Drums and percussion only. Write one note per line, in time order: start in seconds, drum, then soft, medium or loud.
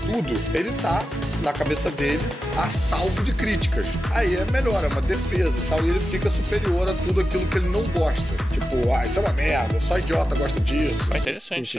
0.03 closed hi-hat medium
0.14 kick loud
0.14 snare medium
0.14 closed hi-hat medium
0.35 snare medium
0.35 open hi-hat loud
0.46 closed hi-hat medium
0.57 kick loud
0.57 snare medium
0.57 closed hi-hat medium
0.79 snare loud
0.79 open hi-hat loud
0.90 closed hi-hat medium
1.00 kick loud
1.00 snare medium
1.00 closed hi-hat medium
1.11 snare medium
1.22 snare loud
1.22 open hi-hat loud
1.33 snare medium
1.33 closed hi-hat medium
1.44 kick loud
1.44 snare loud
1.44 closed hi-hat medium
1.55 snare medium
1.66 snare loud
1.66 open hi-hat loud
1.77 snare medium
1.77 closed hi-hat medium
1.87 kick loud
1.87 snare loud
1.87 closed hi-hat medium
1.98 snare medium
2.09 snare loud
2.09 open hi-hat loud
2.20 snare loud
2.20 closed hi-hat medium
2.31 kick loud
2.31 snare loud
2.31 closed hi-hat medium
2.42 snare loud
2.53 snare loud
2.53 open hi-hat loud
2.64 snare medium
2.64 closed hi-hat medium
2.74 kick loud
2.74 closed hi-hat medium
2.74 crash loud
2.74 ride medium
2.85 closed hi-hat medium
2.96 open hi-hat loud
3.07 closed hi-hat medium
3.18 kick loud
3.18 clap loud
3.18 closed hi-hat medium
3.18 ride medium
3.29 closed hi-hat medium
3.40 open hi-hat loud
3.51 closed hi-hat medium
3.61 kick loud
3.61 closed hi-hat medium
3.61 ride medium
3.72 closed hi-hat medium
3.83 open hi-hat loud
3.94 closed hi-hat medium
4.05 kick loud
4.05 clap loud
4.05 closed hi-hat medium
4.05 ride medium
4.16 closed hi-hat medium
4.27 open hi-hat loud
4.37 closed hi-hat medium
4.48 kick loud
4.48 closed hi-hat medium
4.48 ride medium
4.59 closed hi-hat medium
4.70 kick medium
4.70 open hi-hat loud
4.81 closed hi-hat medium
4.92 kick loud
4.92 clap loud
4.92 closed hi-hat medium
4.92 ride medium
5.03 closed hi-hat medium
5.14 clap soft
5.14 open hi-hat loud
5.24 closed hi-hat medium
5.35 kick loud
5.35 closed hi-hat medium
5.35 ride medium
5.46 closed hi-hat medium
5.57 open hi-hat loud
5.68 closed hi-hat medium
5.79 kick loud
5.79 clap loud
5.79 closed hi-hat medium
5.79 ride medium
5.90 closed hi-hat medium
6.00 open hi-hat loud
6.11 closed hi-hat medium
6.22 kick loud
6.22 closed hi-hat medium
6.22 ride medium
6.33 closed hi-hat medium
6.44 open hi-hat loud
6.55 closed hi-hat medium
6.66 kick loud
6.66 clap loud
6.66 closed hi-hat medium
6.66 ride medium
6.77 closed hi-hat medium
6.87 open hi-hat loud
6.98 closed hi-hat medium
7.09 kick loud
7.09 closed hi-hat medium
7.09 ride medium
7.20 closed hi-hat medium
7.31 open hi-hat loud
7.42 closed hi-hat medium
7.53 kick loud
7.53 clap loud
7.53 closed hi-hat medium
7.53 ride medium
7.63 closed hi-hat medium
7.74 open hi-hat loud
7.85 closed hi-hat medium
7.96 kick loud
7.96 closed hi-hat medium
7.96 ride medium
8.07 closed hi-hat medium
8.18 kick medium
8.18 open hi-hat loud
8.29 closed hi-hat medium
8.40 kick loud
8.40 clap loud
8.40 closed hi-hat medium
8.40 ride medium
8.50 closed hi-hat medium
8.61 clap soft
8.61 open hi-hat loud
8.72 closed hi-hat medium
8.83 kick loud
8.83 closed hi-hat medium
8.83 ride medium
8.94 closed hi-hat medium
9.05 open hi-hat loud
9.16 closed hi-hat medium
9.27 kick loud
9.27 clap loud
9.27 closed hi-hat medium
9.27 ride medium
9.37 closed hi-hat medium
9.48 open hi-hat loud
9.59 closed hi-hat medium
9.70 kick loud
9.70 closed hi-hat medium
9.70 ride medium
9.81 closed hi-hat medium
9.92 open hi-hat loud
10.03 closed hi-hat medium
10.14 kick loud
10.14 clap loud
10.14 closed hi-hat medium
10.14 ride medium
10.24 closed hi-hat medium
10.35 open hi-hat loud
10.46 closed hi-hat medium
10.57 kick loud
10.57 closed hi-hat medium
10.57 ride medium
10.68 closed hi-hat medium
10.79 open hi-hat loud
10.90 closed hi-hat medium
11.01 kick loud
11.01 clap loud
11.01 closed hi-hat medium
11.01 ride medium
11.11 closed hi-hat medium